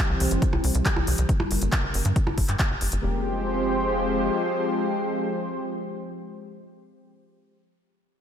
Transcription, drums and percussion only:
0.20 open hi-hat loud
0.31 closed hi-hat medium
0.42 kick loud
0.42 closed hi-hat medium
0.53 percussion blips medium
0.64 open hi-hat loud
0.75 closed hi-hat medium
0.86 kick loud
0.86 clap loud
0.86 closed hi-hat medium
0.96 percussion blips medium
1.07 open hi-hat loud
1.18 closed hi-hat medium
1.29 kick loud
1.29 closed hi-hat medium
1.40 percussion blips medium
1.51 open hi-hat loud
1.62 closed hi-hat medium
1.72 kick loud
1.72 clap loud
1.72 closed hi-hat medium
1.94 open hi-hat loud
2.05 closed hi-hat medium
2.16 kick loud
2.16 closed hi-hat medium
2.27 percussion blips medium
2.38 kick medium
2.38 open hi-hat loud
2.49 clap soft
2.49 closed hi-hat medium
2.59 kick loud
2.59 clap loud
2.59 closed hi-hat medium
2.81 open hi-hat loud
2.92 closed hi-hat medium

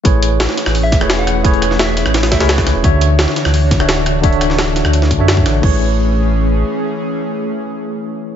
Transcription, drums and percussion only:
0.05 kick loud
0.05 closed hi-hat medium
0.23 closed hi-hat medium
0.40 snare loud
0.40 closed hi-hat medium
0.49 snare medium
0.57 snare medium
0.57 closed hi-hat loud
0.57 closed hi-hat medium
0.66 cross-stick soft
0.66 snare medium
0.75 closed hi-hat medium
0.75 open hi-hat medium
0.92 kick loud
0.92 snare medium
0.92 closed hi-hat medium
0.92 closed hi-hat loud
1.01 cross-stick medium
1.10 snare loud
1.10 closed hi-hat medium
1.27 cross-stick soft
1.27 closed hi-hat medium
1.45 kick loud
1.45 closed hi-hat medium
1.54 closed hi-hat soft
1.62 cross-stick soft
1.62 closed hi-hat medium
1.71 snare soft
1.79 snare loud
1.79 closed hi-hat medium
1.97 snare soft
1.97 closed hi-hat medium
2.06 cross-stick soft
2.14 snare loud
2.14 closed hi-hat medium
2.23 snare loud
2.23 closed hi-hat medium
2.32 kick medium
2.32 snare loud
2.32 closed hi-hat medium
2.32 closed hi-hat loud
2.40 snare loud
2.40 closed hi-hat medium
2.49 snare loud
2.49 closed hi-hat medium
2.58 kick loud
2.58 snare loud
2.58 closed hi-hat medium
2.67 cross-stick soft
2.67 snare medium
2.67 closed hi-hat loud
2.67 closed hi-hat medium
2.84 kick loud
2.84 closed hi-hat medium
3.01 closed hi-hat medium
3.19 snare loud
3.19 closed hi-hat medium
3.28 snare medium
3.36 snare medium
3.36 closed hi-hat medium
3.45 cross-stick medium
3.45 snare medium
3.54 closed hi-hat medium
3.54 open hi-hat medium
3.71 kick loud
3.71 snare medium
3.71 closed hi-hat medium
3.80 cross-stick medium
3.89 snare loud
3.89 closed hi-hat medium
4.06 cross-stick soft
4.06 closed hi-hat medium
4.24 kick loud
4.24 closed hi-hat medium
4.33 closed hi-hat soft
4.41 cross-stick soft
4.41 closed hi-hat medium
4.50 snare soft
4.58 snare loud
4.58 closed hi-hat medium
4.76 snare soft
4.76 closed hi-hat medium
4.85 cross-stick soft
4.93 closed hi-hat medium
5.02 snare medium
5.11 kick medium
5.11 closed hi-hat medium
5.28 snare loud
5.28 closed hi-hat medium
5.37 kick loud
5.46 cross-stick soft
5.46 snare soft
5.46 closed hi-hat medium
5.63 kick loud
5.63 crash medium

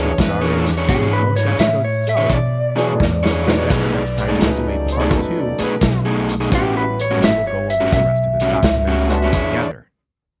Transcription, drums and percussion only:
0.18 kick medium
0.18 snare medium
0.18 closed hi-hat medium
0.66 snare soft
0.66 closed hi-hat medium
0.88 kick medium
0.88 closed hi-hat medium
1.36 snare soft
1.36 closed hi-hat medium
1.59 snare loud
1.59 closed hi-hat medium
2.07 closed hi-hat medium
2.30 kick medium
2.30 closed hi-hat medium
2.77 closed hi-hat medium
3.00 kick medium
3.00 snare medium
3.25 snare medium
3.48 snare medium
3.70 kick loud
3.70 closed hi-hat medium
3.70 crash medium
4.18 closed hi-hat medium
4.41 snare medium
4.41 closed hi-hat medium
4.88 closed hi-hat medium
5.11 kick loud
5.11 closed hi-hat medium
5.58 closed hi-hat medium
5.81 kick medium
5.81 snare loud
5.81 closed hi-hat medium
6.29 closed hi-hat medium
6.52 kick medium
6.52 closed hi-hat medium
7.00 closed hi-hat medium
7.22 snare loud
7.22 closed hi-hat medium
7.70 closed hi-hat medium
7.92 kick loud
7.92 snare soft
7.92 closed hi-hat medium
8.40 closed hi-hat medium
8.62 kick medium
8.62 snare loud
8.62 closed hi-hat medium
9.10 closed hi-hat medium
9.33 kick medium
9.33 closed hi-hat medium

